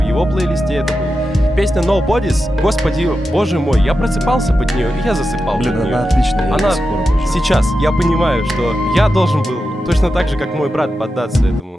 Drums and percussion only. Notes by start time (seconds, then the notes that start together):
0.40 closed hi-hat
0.88 finger snap, closed hi-hat
1.35 kick, closed hi-hat
1.83 closed hi-hat
2.30 kick, closed hi-hat
2.58 cross-stick
2.78 finger snap, closed hi-hat
3.25 closed hi-hat
3.73 kick, closed hi-hat
4.21 closed hi-hat
4.48 kick
4.69 finger snap, closed hi-hat
5.15 closed hi-hat
5.64 closed hi-hat
6.11 kick, closed hi-hat
6.39 cross-stick
6.59 finger snap, closed hi-hat
7.06 kick, closed hi-hat
7.54 kick, closed hi-hat
8.02 closed hi-hat
8.50 finger snap, closed hi-hat
8.97 kick, closed hi-hat
9.45 closed hi-hat
9.92 kick, closed hi-hat
10.20 cross-stick
11.35 kick, closed hi-hat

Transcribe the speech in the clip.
его плейлисте это был. Песня No Bodies, господи, боже мой, я просыпался под нее, и я засыпал Блин, под она нее. отличная, я Она до сих пор обожаю. Сейчас я понимаю, что я должен был точно так же, как мой брат, поддаться этому.